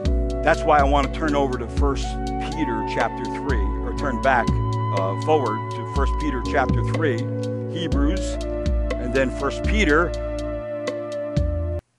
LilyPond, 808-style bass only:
\new Staff \with { instrumentName = "808-style bass" } { \clef bass \time 4/4 \key a \major \tempo 4 = 61 a,,8. a,,8. cis,16 gis,,4.~ gis,,16 a,,8~ | a,,8 a,4. a,,8 cis,16 a,4~ a,16 | a,,8. a,,4 a,,4 r8. e,8 | }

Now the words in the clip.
that's why I want to turn over to 1 Peter chapter 3, or turn back uh, forward to 1 Peter chapter 3, Hebrews, and then 1 Peter.